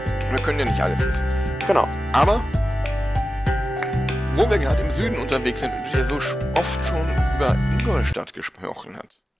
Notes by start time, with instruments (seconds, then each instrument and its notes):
Already playing: kora C3 E4 G4, accordion E3 A3 D4 G4
0.05 upright bass G1, felt piano C5, cabasa
0.23 cabasa
0.36 felt piano B4, finger snap, cabasa
0.66 upright bass C2, felt piano G5, cabasa
0.84 cabasa
0.99 kora C3, kick, cabasa
1.15 finger snap, cabasa
1.30 cabasa
1.46 upright bass D2, cabasa
1.60 kora C4 D4 A4, felt piano G5, finger snap, cabasa
1.77 cabasa
1.93 cabasa
2.08 cabasa
2.14 felt piano B5
2.22 kora D4, felt piano A5, kick, cabasa
2.40 cabasa
2.54 upright bass G1, felt piano E5, kick, cabasa
2.71 cabasa
2.84 felt piano D5, finger snap, cabasa
3.15 felt piano G5, kick, cabasa
3.32 cabasa
3.40 cabasa
3.46 kora C3, accordion E3, felt piano G5, kick, cabasa
3.56 cabasa
3.64 cabasa
3.76 felt piano F#5, cabasa
3.93 upright bass C2, cabasa
4.08 kora B3 E4 G4, finger snap, cabasa
4.25 cabasa
4.40 felt piano E5, cabasa
4.56 cabasa
4.70 kora E4, felt piano D5, kick, cabasa
4.86 cabasa
4.89 cabasa
4.91 cabasa
4.93 cabasa
4.95 cabasa
4.97 cabasa
4.99 upright bass G1, felt piano B4, cabasa
5.17 cabasa
5.32 felt piano A4, finger snap, cabasa
5.62 felt piano F#5, cabasa
5.79 cabasa
5.93 kora C3, kick, cabasa
6.02 accordion A3
6.10 finger snap, cabasa
6.25 felt piano D5, cabasa
6.41 upright bass C2, cabasa
6.55 kora C4 D4 A4, finger snap, cabasa
6.64 accordion D4
6.72 cabasa
6.86 felt piano E5, cabasa
7.03 accordion F#4, cabasa
7.17 kora D4, felt piano F#5, kick, cabasa
7.34 cabasa
7.49 upright bass C2, kick, cabasa
7.65 cabasa
7.80 finger snap, cabasa
7.96 cabasa